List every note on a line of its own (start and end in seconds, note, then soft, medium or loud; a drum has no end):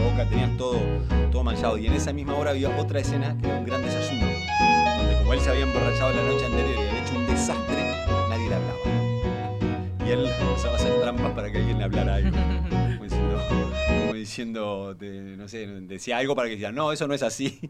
0.00 0.32 G#1 loud
0.00 0.17 F#3 medium
0.00 0.17 A#3 medium
0.00 0.17 C#4 medium
0.00 0.17 F#4 medium
0.00 0.17 A#4 medium
0.00 0.54 A#4 medium
0.32 0.56 A#1 medium
0.32 0.45 F#3 medium
0.32 0.45 A#3 medium
0.32 0.45 C#4 medium
0.32 0.45 F#4 medium
0.32 0.45 A#4 medium
0.71 1.09 B1 medium
0.71 0.94 B2 medium
0.71 0.94 D#3 medium
0.71 0.94 F#3 medium
0.71 0.94 B3 medium
0.71 0.94 D#4 medium
0.71 0.94 G#4 medium
1.09 1.48 C#2 loud
1.09 1.22 B2 medium
1.09 1.22 D#3 medium
1.09 1.22 F#3 medium
1.09 1.22 B3 medium
1.09 1.22 D#4 medium
1.09 1.22 G#4 medium
1.49 1.86 D#2 medium
1.49 1.71 B2 medium
1.49 1.71 D#3 medium
1.49 1.71 F#3 medium
1.49 1.71 B3 medium
1.49 1.71 D#4 medium
1.49 1.72 G#4 medium
1.87 2.24 E2 medium
1.87 2.00 B2 medium
1.87 2.00 D#3 medium
1.87 2.00 F#3 medium
1.87 2.00 B3 medium
1.87 2.00 D#4 medium
1.87 2.00 G#4 medium
2.25 2.63 F#2 medium
2.25 2.49 C#3 medium
2.25 2.49 E3 medium
2.25 2.49 A#3 medium
2.25 2.49 C#4 medium
2.25 2.49 F#4 medium
2.63 3.02 G#2 medium
2.63 2.77 C#3 medium
2.63 2.77 E3 medium
2.63 2.77 A#3 medium
2.63 2.77 C#4 medium
2.63 2.78 F#4 medium
3.03 3.41 A#2 medium
3.03 3.26 C#3 medium
3.03 3.26 E3 medium
3.03 3.26 A#3 medium
3.03 3.26 C#4 medium
3.03 3.26 F#4 medium
3.42 3.80 F#2 medium
3.42 3.55 C#3 medium
3.42 3.55 E3 medium
3.42 3.55 A#3 medium
3.42 3.55 C#4 medium
3.42 3.55 F#4 medium
3.70 3.82 C#5 medium
3.82 4.19 G#2 medium
3.82 4.04 D#3 medium
3.82 4.04 F#3 medium
3.82 4.04 B3 medium
3.82 4.04 D#4 medium
3.82 4.04 G#4 medium
3.82 4.10 D#5 medium
4.09 4.49 F#5 loud
4.20 4.58 E2 loud
4.20 4.32 D#3 medium
4.20 4.32 F#3 medium
4.20 4.32 B3 medium
4.20 4.32 D#4 medium
4.20 4.33 G#4 medium
4.48 4.87 G#5 loud
4.59 4.97 D#2 loud
4.59 4.81 D#3 medium
4.59 4.81 F#3 medium
4.59 4.81 B3 medium
4.59 4.81 D#4 medium
4.59 4.81 G#4 medium
4.86 5.23 D#5 loud
4.98 5.35 B1 medium
4.98 5.09 D#3 medium
4.98 5.10 F#3 medium
4.98 5.10 B3 medium
4.98 5.10 D#4 medium
4.98 5.10 G#4 medium
5.24 5.39 B4 medium
5.35 5.74 C#2 medium
5.35 5.58 C#3 medium
5.35 5.58 G#3 medium
5.35 5.58 B3 medium
5.35 5.58 F4 medium
5.35 5.58 G#4 medium
5.35 6.78 C#5 loud
5.74 6.12 A#1 medium
5.74 5.86 C#3 medium
5.74 5.86 G#3 medium
5.74 5.86 B3 medium
5.74 5.86 F4 medium
5.74 5.86 G#4 medium
6.13 6.50 B1 medium
6.13 6.35 C#3 medium
6.13 6.35 G#3 medium
6.13 6.35 B3 medium
6.13 6.36 F4 medium
6.13 6.36 G#4 medium
6.51 6.89 C#2 medium
6.51 6.64 C#3 medium
6.51 6.64 G#3 medium
6.51 6.64 B3 medium
6.51 6.64 F4 medium
6.51 6.64 G#4 medium
6.77 6.92 G#4 medium
6.90 7.27 F#2 medium
6.90 7.12 C#3 medium
6.90 7.12 E3 medium
6.90 7.12 A#3 medium
6.90 7.12 C#4 medium
6.90 7.13 F#4 medium
6.90 7.17 A#4 medium
7.15 7.30 C#5 medium
7.28 7.66 D#2 loud
7.28 7.41 C#3 medium
7.28 7.41 E3 medium
7.28 7.41 A#3 medium
7.28 7.41 C#4 medium
7.28 7.41 F#4 medium
7.28 7.55 A#4 medium
7.53 7.70 C#5 medium
7.67 8.05 E2 medium
7.67 7.90 C#3 medium
7.67 7.90 E3 medium
7.67 7.90 A#3 medium
7.67 7.90 C#4 medium
7.67 7.90 F#4 medium
7.67 7.95 D#5 medium
7.93 8.07 E5 medium
8.06 8.44 F#2 loud
8.06 8.19 C#3 medium
8.06 8.19 E3 medium
8.06 8.19 A#3 medium
8.06 8.19 C#4 medium
8.06 8.19 F#4 medium
8.06 8.30 C#5 medium
8.32 8.47 A#4 medium
8.46 8.69 B2 medium
8.46 8.68 B2 medium
8.46 8.68 F#3 medium
8.46 8.68 A#3 medium
8.46 8.68 D#4 medium
8.46 8.68 F#4 medium
8.46 9.62 B4 medium
8.71 muted upright bass stroke soft
8.84 9.21 A#2 medium
8.84 8.96 B2 medium
8.84 8.96 F#3 medium
8.84 8.96 A#3 medium
8.84 8.96 D#4 medium
8.84 8.96 F#4 medium
9.22 9.60 G#2 medium
9.22 9.45 B2 medium
9.22 9.45 F#3 medium
9.22 9.45 A#3 medium
9.22 9.45 D#4 medium
9.22 9.45 F#4 medium
9.60 9.99 F#2 loud
9.60 9.73 B2 medium
9.60 9.73 F#3 medium
9.60 9.73 A#3 medium
9.60 9.73 D#4 medium
9.60 9.73 F#4 medium
9.99 10.37 B1 medium
9.99 10.22 B2 medium
9.99 10.22 C#3 medium
9.99 10.22 F#3 medium
9.99 10.22 B3 medium
9.99 10.22 D#4 medium
9.99 10.22 B4 medium
10.25 10.42 D#5 medium
10.38 10.76 C#2 loud
10.38 10.51 B2 medium
10.38 10.51 C#3 medium
10.38 10.51 F#3 medium
10.38 10.51 B3 medium
10.38 10.51 D#4 medium
10.38 10.51 B4 medium
10.38 10.66 C#5 medium
10.64 11.03 D#5 loud
10.77 11.14 D#2 medium
10.77 11.00 B2 medium
10.77 11.00 C#3 medium
10.77 11.00 F#3 medium
10.77 11.00 B3 medium
10.77 11.00 D#4 medium
10.77 11.00 B4 medium
11.15 11.53 G#1 loud
11.15 11.28 B2 medium
11.15 11.28 C#3 medium
11.15 11.28 F#3 medium
11.15 11.28 B3 medium
11.15 11.29 D#4 medium
11.15 11.29 B4 medium
11.54 11.92 A#1 medium
11.54 11.77 F#3 medium
11.54 11.77 A#3 medium
11.54 11.77 C#4 medium
11.54 11.77 F#4 medium
11.54 11.77 A#4 medium
11.93 12.31 B1 loud
11.93 12.05 F#3 medium
11.93 12.05 A#3 medium
11.93 12.05 C#4 medium
11.93 12.05 F#4 medium
11.93 12.05 A#4 medium
12.32 12.69 C#2 medium
12.32 12.54 F#3 medium
12.32 12.55 A#3 medium
12.32 12.55 C#4 medium
12.32 12.55 F#4 medium
12.32 12.55 A#4 medium
12.70 12.93 A#1 loud
12.70 12.83 F#3 medium
12.70 12.82 A#3 medium
12.70 12.83 C#4 medium
12.70 12.83 F#4 medium
12.70 12.83 A#4 medium
12.95 muted upright bass stroke soft
13.08 13.46 B1 medium
13.08 13.32 B2 medium
13.08 13.32 D#3 medium
13.08 13.32 F#3 medium
13.08 13.32 B3 medium
13.08 13.32 D#4 medium
13.08 13.32 G#4 medium
13.36 13.52 D#5 medium
13.47 13.85 C#2 medium
13.47 13.60 B2 medium
13.47 13.60 D#3 medium
13.47 13.61 F#3 medium
13.47 13.61 B3 medium
13.47 13.61 D#4 medium
13.47 13.61 G#4 medium
13.47 13.72 C#5 medium
13.73 14.09 D#5 medium
13.87 14.12 D#2 medium
13.87 14.09 B2 medium
13.87 14.09 D#3 medium
13.87 14.09 F#3 medium
13.87 14.09 B3 medium
13.87 14.09 D#4 medium
13.87 14.10 G#4 medium